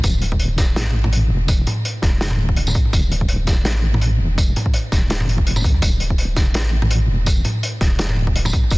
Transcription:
0.04 wobble bass D1, kick, closed hi-hat, tambourine
0.22 closed hi-hat
0.32 kick
0.40 closed hi-hat
0.58 wobble bass D1, kick, snare, closed hi-hat, tambourine
0.76 wobble bass A1, snare, closed hi-hat
1.04 mid tom
1.13 closed hi-hat
1.30 wobble bass E1
1.48 kick, closed hi-hat, tambourine
1.67 closed hi-hat, mid tom
1.85 closed hi-hat
2.02 wobble bass D1, kick, snare, closed hi-hat
2.21 wobble bass E1, snare, closed hi-hat
2.31 mid tom
2.39 wobble bass D1
2.49 kick
2.56 closed hi-hat
2.67 mid tom, tambourine
2.75 kick, closed hi-hat
2.85 mid tom
2.93 wobble bass D1, kick, closed hi-hat, tambourine
3.12 closed hi-hat
3.21 kick
3.29 closed hi-hat
3.47 wobble bass D1, kick, snare, closed hi-hat, tambourine
3.65 wobble bass A1, snare, closed hi-hat
3.94 mid tom
4.01 closed hi-hat
4.20 wobble bass E1
4.38 kick, closed hi-hat, tambourine
4.56 closed hi-hat, mid tom
4.66 kick
4.74 closed hi-hat
4.92 wobble bass D1, kick, snare, closed hi-hat, tambourine
5.10 snare, closed hi-hat
5.20 wobble bass F1, mid tom
5.29 closed hi-hat
5.38 kick
5.47 closed hi-hat
5.56 mid tom, tambourine
5.64 wobble bass D2, kick, closed hi-hat
5.74 mid tom
5.82 wobble bass D1, kick, closed hi-hat, tambourine
6.00 closed hi-hat
6.10 kick
6.18 closed hi-hat
6.36 wobble bass D1, kick, snare, closed hi-hat, tambourine
6.54 wobble bass A1, snare, closed hi-hat
6.82 mid tom
6.91 closed hi-hat
7.09 wobble bass E1
7.26 kick, closed hi-hat, tambourine
7.45 closed hi-hat, mid tom
7.63 closed hi-hat
7.81 wobble bass D1, kick, snare, closed hi-hat
7.99 wobble bass E1, snare, closed hi-hat
8.09 mid tom
8.17 wobble bass D1
8.27 kick
8.36 closed hi-hat
8.45 mid tom, tambourine
8.53 kick, closed hi-hat
8.64 mid tom
8.70 wobble bass D1, kick, closed hi-hat, tambourine

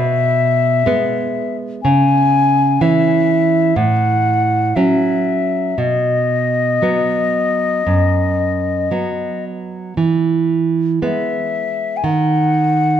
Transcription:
Already playing: nylon-string guitar B2, flute E5
0.86 nylon-string guitar G#3 B3
1.83 nylon-string guitar C#3, flute G#5
2.81 nylon-string guitar E3 C#4, flute E5
3.76 nylon-string guitar A2, flute F#5
4.75 nylon-string guitar F#3 C#4, flute E5
5.78 nylon-string guitar B2, flute D#5
6.82 nylon-string guitar F#3 B3
7.87 nylon-string guitar F#2
8.91 nylon-string guitar F#3 B3
9.97 nylon-string guitar E3
11.02 nylon-string guitar G#3 B3, flute E5
11.97 flute G#5
12.04 nylon-string guitar D#3, flute F#5

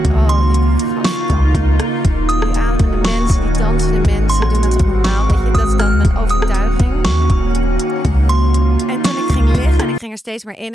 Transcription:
Already playing: ambient pad A#3, synth texture D#4
0.04 808-style bass C#2, ambient pad C#3 D#4 F4, synth texture A#4 F5, kick, closed hi-hat
0.29 synth bell C6, closed hi-hat
0.54 closed hi-hat
0.79 closed hi-hat
1.04 synth bell C#6, snare, closed hi-hat
1.30 808-style bass C#2, kick, closed hi-hat
1.55 808-style bass C#2, kick, closed hi-hat
1.79 cross-stick, closed hi-hat
2.05 808-style bass D#1, ambient pad D#3 C#4 F#4, synth texture C#5 F#5, kick, closed hi-hat
2.29 synth bell D#6, closed hi-hat
2.42 cross-stick
2.54 closed hi-hat
2.79 808-style bass D#1, kick, closed hi-hat
3.04 synth bell C#6, snare, closed hi-hat
3.30 808-style bass D#1, kick, closed hi-hat
3.55 closed hi-hat
3.79 closed hi-hat
4.05 808-style bass G#1, ambient pad G#3 C4, synth texture C4 A#4 F5, kick, closed hi-hat
4.29 synth bell C6, closed hi-hat
4.42 808-style bass A#1, cross-stick
4.55 closed hi-hat
4.63 closed hi-hat
4.71 closed hi-hat
4.79 808-style bass G#1, kick, closed hi-hat
5.04 synth bell C#6, snare, closed hi-hat
5.30 808-style bass G#1, kick, closed hi-hat
5.55 808-style bass G#1, synth bell D#6, kick, closed hi-hat
5.79 synth bell F6, cross-stick, closed hi-hat
5.92 808-style bass D#2
6.05 808-style bass D#1, ambient pad D#3 A#3 C#4 F#4, synth texture D#4 C#5, kick, closed hi-hat
6.29 synth bell D#6, closed hi-hat
6.42 cross-stick
6.54 closed hi-hat
6.79 808-style bass D#1, kick, closed hi-hat
7.05 808-style bass D#2, synth bell C#6, snare, closed hi-hat
7.30 808-style bass D#1, kick, closed hi-hat
7.55 closed hi-hat
7.80 closed hi-hat
8.05 808-style bass C#2, ambient pad C#3 D#4 F4, synth texture A#4 F5, kick, closed hi-hat
8.29 synth bell C6, closed hi-hat
8.54 closed hi-hat
8.79 closed hi-hat
9.04 synth bell C#6, snare, closed hi-hat
9.30 808-style bass C#2, kick, closed hi-hat
9.55 808-style bass C#2, kick, closed hi-hat
9.79 cross-stick, closed hi-hat

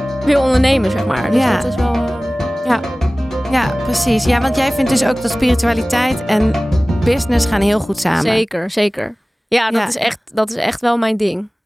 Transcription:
Already playing: upright bass C2, nylon-string guitar C3 A#3 D#4 F4, cavaquinho D#4 A#4 C5 D#5, flute D5
0.08 pandeiro, maracas
0.21 nylon-string guitar A#3 D#4 F4, cavaquinho D#4 A#4 C5 D#5, pandeiro
0.36 cavaquinho D#4 A#4 C5 D#5, pandeiro, tamborim, maracas, surdo
0.54 upright bass G2, nylon-string guitar G2, pandeiro, tamborim, maracas, surdo
0.71 nylon-string guitar A#3 D#4 F4, cavaquinho A#4 C5 D#5, pandeiro, maracas
0.84 cavaquinho D#4 A#4 C5 D#5, flute C5, pandeiro
0.98 nylon-string guitar A#3 D#4 F4, cavaquinho A#4 C5 D#5, pandeiro, tamborim, maracas
1.16 upright bass G2, nylon-string guitar C3 A#3 D#4 F4, cavaquinho D#4 A#4 C5 D#5, flute D5, pandeiro, maracas, surdo
1.33 cavaquinho D#4 A#4 C5 D#5, pandeiro, maracas
1.44 nylon-string guitar A#3 D#4 F4, cavaquinho D#4 A#4 C5 D#5, flute D#5, pandeiro, tamborim, maracas, surdo
1.59 upright bass G2, pandeiro, maracas, surdo
1.77 upright bass D#2, nylon-string guitar G2, flute G5, pandeiro, maracas, surdo
1.95 nylon-string guitar A#3 D#4 F4, cavaquinho A#4 C5 D#5, flute D#5, pandeiro, tamborim, maracas
2.08 cavaquinho D#4 A#4 C5 D#5, pandeiro, maracas
2.18 flute D5, cavaquinho D#5, pandeiro, maracas, surdo
2.23 cavaquinho A#4 C5
2.39 upright bass F2, nylon-string guitar F2 D#3 A#3 C4, cavaquinho F4 A#4 C5 D#5, pandeiro, tamborim, maracas, surdo
2.56 pandeiro, maracas
2.68 nylon-string guitar D#3 A#3 C4, cavaquinho F4 A#4 C5 D#5, pandeiro, maracas
2.83 cavaquinho F4 A#4 C5 D#5, pandeiro, tamborim, maracas, surdo
3.01 upright bass C2, nylon-string guitar C3, pandeiro, tamborim, maracas, surdo
3.17 nylon-string guitar D#3 A#3 C4, cavaquinho A#4 C5 D#5, pandeiro, maracas
3.31 cavaquinho F4 A#4 C5 D#5, flute C5, pandeiro, maracas
3.44 nylon-string guitar D#3 A#3 C4, cavaquinho A#4 C5 D#5, pandeiro, tamborim, maracas
3.62 upright bass C2, nylon-string guitar F2 D#3 A#3 C4, cavaquinho F4 A#4 C5 D#5, flute D5, pandeiro, maracas, surdo
3.79 cavaquinho F4 A#4 C5 D#5, pandeiro, maracas
3.92 nylon-string guitar D#3 A#3 C4, cavaquinho F4 A#4 C5 D#5, flute F5, pandeiro, tamborim, surdo
4.07 upright bass C2, pandeiro, maracas, surdo
4.25 upright bass F2, nylon-string guitar C3, flute G5, pandeiro, maracas, surdo
4.40 nylon-string guitar D#3 A#3 C4, cavaquinho A#4 C5 D#5, pandeiro, tamborim, maracas
4.46 flute D#5
4.54 cavaquinho F4 A#4 C5 D#5, pandeiro, maracas
4.67 cavaquinho A#4 C5 D#5, flute D5, pandeiro, maracas, surdo
4.85 upright bass A#1, nylon-string guitar A#2 F3 A3 D4, cavaquinho A4 D5 F5 A#5, flute C5, pandeiro, tamborim, maracas, surdo
5.03 pandeiro, maracas
5.16 cavaquinho A4 D5 F5 A#5, pandeiro, maracas
5.30 nylon-string guitar F3 A3 D4, cavaquinho A4 D5 F5 A#5, flute A#4, pandeiro, tamborim, maracas, surdo
5.49 upright bass F2, nylon-string guitar F2, pandeiro, tamborim, maracas, surdo
5.64 nylon-string guitar F3 A3 D4, cavaquinho D5 F5 A#5, pandeiro, maracas
5.78 cavaquinho A4 D5 F5 A#5, flute C5, pandeiro, maracas
5.92 nylon-string guitar F3 A3 D4, cavaquinho D5 F5 A#5, pandeiro, tamborim, maracas
6.09 upright bass F2, nylon-string guitar A#2 F3 A3 D4, cavaquinho A4 D5 F5 A#5, flute D5, pandeiro, maracas, surdo
6.27 cavaquinho A4 D5 F5 A#5, pandeiro, maracas
6.40 upright bass D2, cavaquinho D5 F5 A#5, pandeiro, tamborim, surdo
6.54 nylon-string guitar F3 A3 D4, pandeiro, tamborim, maracas, surdo
6.71 upright bass C2, nylon-string guitar F2, surdo, pandeiro, maracas
6.88 nylon-string guitar F3 A3 D4, cavaquinho D5 F5 A#5, surdo, pandeiro, maracas
7.01 upright bass A#1, cavaquinho A4 D5 F5 A#5, surdo, pandeiro
7.17 cavaquinho D5 F5 A#5, pandeiro, maracas, surdo
7.32 upright bass A#1, nylon-string guitar A#2 F3 D4, cavaquinho A4 D5 F5, flute A#4, surdo
7.36 cavaquinho A#5

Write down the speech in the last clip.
wil ondernemen, zeg maar. Dus Ja. dat is wel... ehm, Ja, precies. Ja, want jij vindt dus ook dat spiritualiteit en business gaan heel goed samen. zeker, zeker. Ja, dat, Ja. Is echt, dat is echt wel mijn ding.